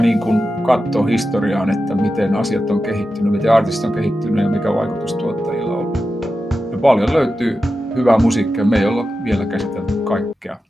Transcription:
Already playing: handpan A#3
0.00 handpan F3 F5
0.29 handpan G#4 F5
0.58 handpan F3
0.85 handpan C#3 C#4
1.13 handpan G5
1.41 handpan C#4
1.70 handpan G#3 G5
1.99 handpan A#4 G5
2.27 handpan G#3
2.55 handpan G#3
2.84 handpan D#5
3.11 handpan G#3
3.40 handpan D#3 D#5
3.67 handpan F4 D#5
3.96 handpan D#3
4.24 handpan A#3
4.38 handpan F5
4.53 handpan D#5
4.66 handpan C#5
4.81 handpan A#3 A#4
4.95 handpan G#4
5.10 handpan F3 A#4
5.23 handpan G#4
5.38 handpan G#4 A#4
5.52 handpan G#4
5.66 handpan F3 F4
5.80 handpan D#4
5.94 handpan A#3, cajon bass
6.22 handpan C#5, cajon slap
6.51 handpan A#3, cajon bass
6.78 handpan A#3
7.07 handpan F5, cajon bass, cajon slap
7.63 handpan C#4, cajon bass
7.91 handpan D#5
8.19 handpan C#4, cajon bass
8.47 handpan C#4
8.75 handpan G5, cajon bass, cajon slap
9.32 handpan G#3, cajon bass
9.60 handpan A#4, cajon slap
9.88 handpan G#3, cajon bass
10.16 handpan G#3

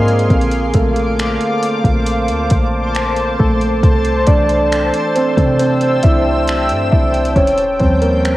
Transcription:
Already playing: 808-style bass G#2, synth keys A#3 C4 D#4 A#4 C5 D#5, ambient pad G#4 F5 C6 D6
0.08 closed hi-hat
0.19 closed hi-hat
0.30 808-style bass A#1, synth keys D3 C4 A4, ambient pad C5 F5 A5, kick, closed hi-hat
0.41 closed hi-hat
0.52 closed hi-hat
0.74 808-style bass A#1, synth keys A3 A4, kick, closed hi-hat
0.96 closed hi-hat
1.19 finger snap, closed hi-hat
1.41 closed hi-hat
1.63 closed hi-hat
1.84 808-style bass A#1, kick, closed hi-hat
2.06 ambient pad C6, closed hi-hat
2.28 808-style bass D2, closed hi-hat
2.50 808-style bass A#1, kick, closed hi-hat
2.95 finger snap, closed hi-hat
3.16 closed hi-hat
3.39 808-style bass A#1, synth keys A3 A4, kick
3.61 closed hi-hat
3.83 808-style bass C2, ambient pad G5 E6, kick, closed hi-hat
4.05 closed hi-hat
4.27 808-style bass C2, synth keys E3 A3 D4 D5, kick, closed hi-hat
4.49 closed hi-hat
4.72 finger snap, closed hi-hat
4.94 closed hi-hat
5.15 synth keys C4 C5, closed hi-hat
5.37 808-style bass C3, kick, closed hi-hat
5.59 synth keys C4 C5, closed hi-hat
5.81 closed hi-hat
6.03 808-style bass C2, synth keys E4 E5, kick, closed hi-hat
6.48 finger snap, closed hi-hat
6.69 808-style bass G2, closed hi-hat
6.91 808-style bass C2, synth keys E4 E5, kick
7.14 closed hi-hat
7.25 closed hi-hat
7.35 808-style bass D#1, synth keys C#4 C#5, ambient pad C#5 A#5, kick, closed hi-hat
7.47 closed hi-hat
7.58 closed hi-hat
7.80 808-style bass D#2, synth keys F3 G3 C4 C#4 C5, kick, closed hi-hat
8.02 synth keys A#3 A#4, closed hi-hat
8.25 finger snap, closed hi-hat

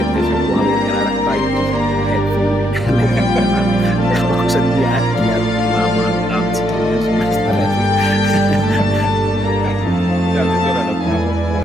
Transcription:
Already playing: double bass section D2, felt piano D2 C4 F4 A#4, cello section G3, viola section C4 F4, violin section A#4 D5 G5
0.00 felt piano A#3
0.14 cello section A3, felt piano F4, violin section A5
0.36 felt piano C4
0.53 double bass section G1, felt piano G2, cello section A#3, viola section G4, violin section A#4 D5 A#5
0.74 felt piano A#4
0.93 felt piano G4
1.13 felt piano A#3
1.31 cello section C4, felt piano G4, violin section C6
1.52 felt piano D4
1.70 cello section A#3, felt piano A#3, viola section D4 G4, violin section A#4 D5 A#5
1.91 felt piano A#4
2.11 felt piano G4
2.32 felt piano A#3
2.52 felt piano G4
2.70 felt piano D4
2.85 double bass section A#1, timpani A#2, cello section G3, viola section C4 F4, violin section F4 D5 G5
2.89 felt piano A#2
3.08 felt piano C5
3.28 felt piano F4
3.46 felt piano C4
3.65 felt piano F4
3.86 felt piano D4
4.01 cello section A3, violin section A5
4.05 felt piano C4
4.24 felt piano C5
4.44 felt piano F4
4.62 felt piano C4
4.77 cello section A#3, felt piano F4, violin section A#5
5.00 felt piano D4
5.15 double bass section A1, felt piano A2, cello section F3, viola section A3, violin section A4 F5
5.37 felt piano A4
5.57 felt piano D4
5.76 felt piano A3
5.96 felt piano A4
6.16 felt piano D4
6.31 cello section F3, violin section F5
6.35 felt piano A3
6.55 felt piano A4
6.70 cello section D#3, felt piano F4, violin section D#5
6.94 felt piano A3
7.09 cello section F3, felt piano A4, violin section F5
7.32 felt piano D4
7.47 double bass section G1, cello section G3, viola section G3 D4, violin section D5 G5
7.52 felt piano G2
7.71 felt piano A#3
7.90 felt piano A4
8.11 felt piano A#3
8.30 felt piano A4
8.50 felt piano D4
8.64 cello section A3, violin section A5
8.69 felt piano A#2
8.89 felt piano A4
9.08 felt piano A4
9.29 felt piano A#3
9.44 cello section A#3, felt piano G4, violin section A#5
9.69 felt piano D4
9.84 double bass section F2, felt piano F2, cello section A3, viola section C4 D#4, violin section F4 F5 A5
10.08 felt piano C5
10.26 felt piano A4
10.46 felt piano C4
10.66 felt piano A4
10.88 felt piano D#4
11.05 felt piano E2, double bass section E2, cello section G#3, viola section E4, violin section B4 D5 G#5
11.27 felt piano D5
11.48 felt piano B4

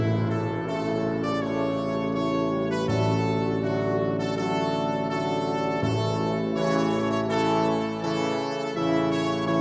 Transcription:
Already playing: tuba A1, timpani A2, trombone section C#3 A3, french horn section A3 E4, trumpet section E4
0.30 trumpet section A4
0.67 trombone section C#3 A3, french horn section A3 E4, trumpet section A4
1.23 trumpet section D5
1.40 trombone section C#3 A3, french horn section A3 E4, trumpet section C#5
2.15 trombone section C#3 A3, french horn section A3 E4, trumpet section C#5
2.51 trombone section G3
2.71 trumpet section B4
2.87 timpani A2, trombone section D3 F#3, french horn section A3 D4, trumpet section A4
3.62 trombone section D3 F#3, french horn section A3 D4, trumpet section F#4
4.19 trumpet section A4
4.36 trombone section D3 F#3, french horn section A3 D4, trumpet section A4
5.09 trombone section D3 F#3, french horn section A3 D4, trumpet section A4
5.81 tuba A1, timpani A2, trombone section C#3 E3, french horn section A3 E4, trumpet section A4
6.55 trombone section C#3 E3, french horn section A3 E4, trumpet section C#5
7.11 trumpet section C#5
7.28 trombone section C#3 E3, french horn section A3 E4, trumpet section A4
8.02 trombone section C#3 E3, french horn section A3 E4, trumpet section A4
8.75 tuba A1, trombone section C#3 E3, french horn section A3 E4, trumpet section E5
9.11 trumpet section C#5
9.46 trombone section C#3 E3, french horn section A3 E4, trumpet section C#5

